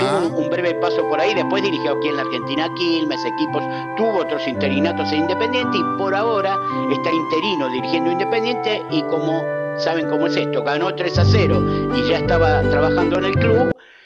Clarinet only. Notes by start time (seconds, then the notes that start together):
0.29 E4
2.43 E4
4.54 D4
6.70 E4
8.90 G4
9.28 D5
10.03 B4
10.39 A4
10.79 E4
10.98 F#4
11.16 G4
11.91 B4
12.09 A4
12.27 B4
12.63 B4
13.00 A4
13.19 G4
13.36 C5
13.53 B4